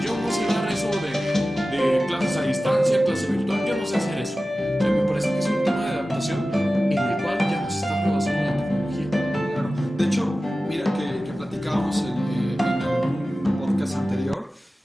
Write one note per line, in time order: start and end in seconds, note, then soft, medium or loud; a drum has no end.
0.00 0.64 G1 medium
0.00 0.26 G4 medium
0.06 0.27 D3 medium
0.06 0.27 F3 medium
0.06 0.27 A#3 medium
0.06 0.27 D4 medium
0.06 0.26 G4 medium
0.06 high conga soft
0.06 long guiro medium
0.06 maracas medium
0.27 0.48 A#3 soft
0.27 0.49 D4 soft
0.27 0.69 F4 medium
0.27 0.48 G4 medium
0.27 high conga soft
0.49 0.69 D3 medium
0.49 0.70 F3 medium
0.49 0.70 A#3 medium
0.49 0.70 D4 medium
0.49 0.70 G4 medium
0.49 high conga loud
0.49 short guiro medium
0.49 maracas medium
0.70 1.31 D2 medium
0.70 0.91 A#3 soft
0.70 0.92 D4 soft
0.70 0.91 G4 soft
0.70 0.91 D5 medium
0.70 high conga soft
0.70 short guiro medium
0.70 maracas soft
0.92 1.13 G4 medium
0.92 muted nylon-string guitar stroke medium
0.92 high conga soft
0.92 long guiro medium
0.92 maracas medium
1.13 1.35 A#3 soft
1.13 1.35 D4 soft
1.13 1.34 G4 soft
1.13 1.56 D5 medium
1.13 high conga soft
1.13 maracas medium
1.34 2.36 D2 medium
1.34 1.77 D3 medium
1.34 1.77 F3 medium
1.34 1.78 A#3 medium
1.34 1.78 D4 medium
1.34 1.78 G4 medium
1.34 high conga medium
1.34 short guiro medium
1.34 maracas medium
1.56 1.78 F4 medium
1.56 high conga medium
1.56 short guiro medium
1.56 maracas soft
1.78 1.99 D3 medium
1.78 1.99 A3 medium
1.78 1.99 C4 medium
1.78 1.98 F4 medium
1.78 1.99 C5 medium
1.78 high conga soft
1.99 2.20 A3 soft
1.99 2.21 C4 soft
1.99 2.20 F4 soft
1.99 2.21 A4 medium
1.99 high conga soft
2.21 2.42 D3 medium
2.21 2.42 A3 medium
2.21 2.42 C4 medium
2.21 2.41 F4 medium
2.21 2.62 D5 medium
2.21 high conga loud
2.42 3.03 A1 medium
2.42 2.63 A3 soft
2.42 2.64 C4 soft
2.42 2.63 F4 soft
2.64 3.05 C5 medium
2.64 muted nylon-string guitar stroke medium
2.64 high conga soft
2.64 low conga medium
2.86 3.07 A3 soft
2.86 3.07 C4 soft
2.86 3.07 F4 soft
2.86 high conga soft
2.86 low conga medium
3.07 4.09 G1 medium
3.07 3.50 D3 medium
3.07 3.50 A3 medium
3.07 3.50 C4 medium
3.07 3.51 F4 medium
3.07 3.68 A4 medium
3.07 high conga medium
3.29 high conga medium
3.50 3.71 D3 medium
3.50 3.72 F3 medium
3.50 3.72 A#3 medium
3.50 3.72 D4 medium
3.50 3.72 G4 medium
3.50 3.71 D5 medium
3.50 high conga soft
3.72 3.94 A#3 soft
3.72 3.94 D4 soft
3.72 3.93 G4 medium
3.72 3.93 A#4 medium
3.72 high conga soft
3.94 4.15 D3 medium
3.94 4.15 F3 medium
3.94 4.15 A#3 medium
3.94 4.15 D4 medium
3.94 4.14 G4 medium
3.94 4.34 E5 loud
3.94 high conga medium
4.15 4.55 A#1 medium
4.15 4.36 A#3 soft
4.15 4.36 D4 soft
4.15 4.36 G4 soft
4.15 high conga soft
4.37 4.77 D5 medium
4.37 muted nylon-string guitar stroke medium
4.37 high conga soft
4.58 4.78 C2 medium
4.58 4.80 A#3 soft
4.58 4.80 D4 soft
4.58 4.79 G4 soft
4.58 high conga soft
4.80 5.82 D2 medium
4.80 5.22 D3 medium
4.80 5.23 F3 medium
4.80 5.23 A#3 medium
4.80 5.23 D4 medium
4.80 5.23 G4 medium
4.80 5.41 C5 medium
4.80 high conga medium
5.02 high conga medium
5.23 5.44 D3 medium
5.23 5.44 A3 medium
5.23 5.45 C4 medium
5.23 5.44 F4 medium
5.23 5.44 D5 medium
5.23 high conga soft
5.45 5.66 A3 soft
5.45 5.66 C4 soft
5.45 5.66 F4 medium
5.45 5.66 C5 medium
5.45 high conga soft
5.66 5.87 D3 medium
5.66 5.87 A3 medium
5.66 5.88 C4 medium
5.66 5.87 F4 medium
5.66 6.07 F5 medium
5.66 high conga medium
5.88 6.49 A1 medium
5.88 6.09 A3 soft
5.88 6.09 C4 soft
5.88 6.09 F4 soft
6.10 6.50 E5 medium
6.10 muted nylon-string guitar stroke medium
6.10 high conga soft
6.10 low conga medium
6.31 6.53 A3 soft
6.31 6.52 C4 soft
6.31 6.52 F4 soft
6.31 high conga soft
6.31 low conga medium
6.53 7.55 G1 medium
6.53 6.95 D3 medium
6.53 6.96 A3 medium
6.53 6.96 C4 medium
6.53 6.96 F4 medium
6.53 7.14 D5 medium
6.53 high conga medium
6.75 high conga medium
6.97 7.17 D3 medium
6.97 7.17 F3 medium
6.97 7.17 A#3 medium
6.97 7.18 D4 medium
6.97 7.17 G4 medium
6.97 7.17 F5 medium
6.97 high conga soft
7.18 7.39 A#3 soft
7.18 7.39 D4 soft
7.18 7.39 G4 soft
7.18 7.39 D5 medium
7.18 high conga soft
7.39 7.60 D3 medium
7.39 7.60 F3 medium
7.39 7.61 A#3 medium
7.39 7.61 D4 medium
7.39 7.60 G4 medium
7.39 7.80 G5 medium
7.39 high conga loud
7.61 8.22 G2 medium
7.61 7.82 A#3 soft
7.61 7.82 D4 soft
7.61 7.82 G4 soft
7.61 high conga soft
7.83 8.23 F5 medium
7.83 muted nylon-string guitar stroke medium
7.83 high conga soft
8.04 8.25 A#3 soft
8.04 8.25 D4 soft
8.04 8.25 G4 medium
8.04 high conga medium
8.25 9.28 D2 medium
8.25 8.68 D3 medium
8.25 8.68 F3 medium
8.25 8.69 A#3 medium
8.25 8.69 D4 medium
8.25 8.69 G4 medium
8.25 8.87 D5 medium
8.25 high conga medium
8.48 low conga medium
8.69 8.90 D3 medium
8.69 8.90 A3 medium
8.69 8.90 C4 medium
8.69 8.90 F4 medium
8.69 high conga soft
8.91 9.12 A3 soft
8.91 9.12 C4 soft
8.91 9.12 F4 medium
8.91 high conga soft
9.12 9.33 D3 medium
9.12 9.34 A3 medium
9.12 9.33 C4 medium
9.12 9.33 F4 medium
9.12 9.34 D5 medium
9.12 high conga medium
9.34 9.95 A1 medium
9.34 9.55 A3 soft
9.34 9.55 C4 soft
9.34 9.55 F4 soft
9.34 9.55 A4 medium
9.55 muted nylon-string guitar stroke medium
9.55 high conga soft
9.55 low conga medium
9.77 9.98 A3 soft
9.77 9.98 C4 soft
9.77 9.98 F4 soft
9.77 high conga soft
9.77 low conga medium
9.99 11.01 G1 medium
9.99 10.41 D3 medium
9.99 10.42 A3 medium
9.99 10.42 C4 medium
9.99 10.42 F4 medium
9.99 high conga medium
10.21 high conga medium
10.42 10.63 D3 medium
10.42 10.63 F3 medium
10.42 10.63 A#3 medium
10.42 10.64 D4 medium
10.42 10.63 G4 medium
10.42 high conga soft
10.64 10.86 A#3 soft
10.64 10.85 D4 medium
10.64 10.85 G4 medium
10.64 high conga soft
10.86 11.07 D3 medium
10.86 11.07 F3 medium
10.86 11.07 A#3 medium
10.86 11.07 D4 medium
10.86 11.07 G4 medium
10.86 high conga loud
11.07 11.48 A#1 medium
11.07 11.29 A#3 soft
11.07 11.29 D4 soft
11.07 11.28 G4 soft
11.07 high conga soft
11.29 muted nylon-string guitar stroke medium
11.29 high conga soft
11.50 11.71 C2 medium
11.50 11.72 A#3 soft
11.50 11.72 D4 soft
11.50 11.72 G4 soft
11.50 high conga soft
11.72 12.74 D2 medium
11.72 12.14 D3 medium
11.72 12.15 F3 medium
11.72 12.15 A#3 medium
11.72 12.16 D4 medium
11.72 12.16 G4 medium
11.72 high conga medium
11.95 high conga medium
12.15 12.36 D3 medium
12.15 12.37 A3 medium
12.15 12.37 C4 medium
12.15 12.36 F4 medium
12.15 high conga soft
12.37 12.59 A3 soft
12.37 12.59 C4 soft
12.37 12.58 F4 soft
12.37 high conga soft
12.59 12.80 D3 medium
12.59 12.80 A3 medium
12.59 12.81 C4 medium
12.59 12.80 F4 medium
12.59 12.80 F5 loud
12.59 high conga medium
12.80 13.42 F2 medium
12.80 13.02 A3 soft
12.80 13.02 C4 soft
12.80 13.02 F4 soft
12.80 13.02 C5 medium
13.03 muted nylon-string guitar stroke medium
13.03 high conga soft
13.03 low conga medium
13.24 13.45 A3 soft
13.24 13.46 C4 soft
13.24 13.45 F4 soft
13.24 high conga soft
13.45 14.34 G2 medium
13.45 13.88 D3 medium
13.45 13.89 A3 medium
13.45 13.89 C4 medium
13.45 13.89 F4 medium
13.45 high conga medium
13.67 high conga medium
13.89 14.10 D3 medium
13.89 14.10 F3 medium
13.89 14.11 A#3 medium
13.89 14.10 D4 medium
13.89 14.09 G4 medium
13.89 high conga soft
14.11 14.31 A#3 soft
14.11 14.32 D4 soft
14.11 14.32 G4 medium
14.11 high conga soft